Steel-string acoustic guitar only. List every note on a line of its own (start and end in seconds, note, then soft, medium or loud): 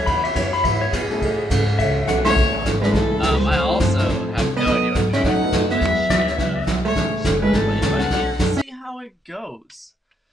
0.07 0.27 E3 medium
0.07 0.27 B3 medium
0.07 0.27 E4 medium
0.07 0.27 G#4 medium
0.35 0.47 E3 medium
0.35 0.47 B3 medium
0.35 0.47 E4 medium
0.35 0.47 G#4 medium
0.64 0.84 E3 medium
0.64 0.84 B3 medium
0.64 0.84 E4 medium
0.64 0.85 G#4 medium
0.93 1.04 E3 medium
0.93 1.04 B3 medium
0.93 1.05 E4 medium
0.93 1.05 G#4 medium
1.21 1.41 C#3 medium
1.21 1.41 E3 medium
1.21 1.42 A3 medium
1.21 1.42 C#4 medium
1.21 1.42 G#4 medium
1.50 1.61 C#3 medium
1.50 1.62 E3 medium
1.50 1.62 A3 medium
1.50 1.62 C#4 medium
1.50 1.62 G#4 medium
1.79 1.99 C#3 medium
1.79 1.99 E3 medium
1.79 1.99 A3 medium
1.79 1.99 C#4 medium
1.79 1.99 G#4 medium
2.07 2.19 C#3 medium
2.07 2.19 E3 medium
2.07 2.19 A3 medium
2.07 2.19 C#4 medium
2.07 2.20 G#4 medium
2.36 2.56 C#3 medium
2.36 2.56 E3 medium
2.36 2.56 A3 medium
2.36 2.56 C#4 medium
2.36 2.57 G#4 medium
2.65 2.76 C#3 medium
2.65 2.76 E3 medium
2.65 2.77 A3 medium
2.65 2.77 C#4 medium
2.65 2.77 G#4 medium
2.93 3.13 C#3 medium
2.93 3.14 E3 medium
2.93 3.14 A3 medium
2.93 3.14 C#4 medium
2.93 3.14 G#4 medium
3.22 3.34 C#3 medium
3.22 3.34 E3 medium
3.22 3.34 A3 medium
3.22 3.34 C#4 medium
3.22 3.34 G#4 medium
3.51 3.71 F3 medium
3.51 3.71 C4 medium
3.51 3.71 E4 medium
3.51 3.71 A4 medium
3.80 3.91 F3 medium
3.80 3.91 C4 medium
3.80 3.92 E4 medium
3.80 3.92 A4 medium
4.08 4.28 F3 medium
4.08 4.28 C4 medium
4.08 4.29 E4 medium
4.08 4.29 A4 medium
4.37 4.48 F3 medium
4.37 4.49 C4 medium
4.37 4.49 E4 medium
4.37 4.49 A4 medium
4.66 4.86 B2 medium
4.66 4.86 F#3 medium
4.66 4.86 A3 medium
4.66 4.86 D#4 medium
4.66 4.86 F#4 medium
4.94 5.06 B2 medium
4.94 5.06 F#3 medium
4.94 5.06 A3 medium
4.94 5.06 D#4 medium
4.94 5.07 F#4 medium
5.23 5.43 B2 medium
5.23 5.43 F#3 medium
5.23 5.44 A3 medium
5.23 5.44 D#4 medium
5.23 5.44 F#4 medium
5.52 5.63 B2 medium
5.52 5.64 F#3 medium
5.52 5.64 A3 medium
5.52 5.64 D#4 medium
5.52 5.64 F#4 medium
5.81 6.01 E3 medium
5.81 6.01 F#3 medium
5.81 6.01 B3 medium
5.81 6.01 F#4 medium
5.81 6.01 G#4 medium
6.09 6.21 E3 medium
6.09 6.21 F#3 medium
6.09 6.21 B3 medium
6.09 6.21 F#4 medium
6.09 6.21 G#4 medium
6.38 6.58 E3 medium
6.38 6.58 F#3 medium
6.38 6.58 B3 medium
6.38 6.58 F#4 medium
6.38 6.58 G#4 medium
6.67 6.78 E3 medium
6.67 6.78 F#3 medium
6.67 6.78 B3 medium
6.67 6.79 F#4 medium
6.67 6.79 G#4 medium
6.95 7.15 C#3 medium
6.95 7.15 E3 medium
6.95 7.16 A3 medium
6.95 7.16 C#4 medium
6.95 7.16 G#4 medium
7.24 7.36 C#3 medium
7.24 7.36 E3 medium
7.24 7.36 A3 medium
7.24 7.36 C#4 medium
7.24 7.36 G#4 medium
7.53 7.73 C#3 medium
7.53 7.73 E3 medium
7.53 7.73 A3 medium
7.53 7.73 C#4 medium
7.53 7.74 G#4 medium
7.82 7.93 C#3 medium
7.82 7.93 E3 medium
7.82 7.94 A3 medium
7.82 7.93 C#4 medium
7.82 7.94 G#4 medium
8.10 8.30 B2 medium
8.10 8.31 F#3 medium
8.10 8.31 A3 medium
8.10 8.31 D4 medium
8.10 8.31 F#4 medium
8.40 8.51 B2 medium
8.40 8.51 F#3 medium
8.40 8.51 A3 medium
8.40 8.51 D4 medium
8.40 8.51 F#4 medium